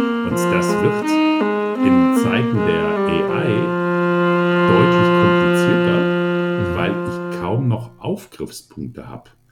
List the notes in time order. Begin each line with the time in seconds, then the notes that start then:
0.00 A#3
0.33 F3
0.69 G#3
1.04 D#4
1.41 G#3
1.77 C4
2.16 A#3
2.57 G#3
2.96 G3
3.34 F3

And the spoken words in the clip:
Und das wird in Zeiten der AI deutlich komplizierter, mhm. weil ich kaum noch Aufgriffspunkte habe.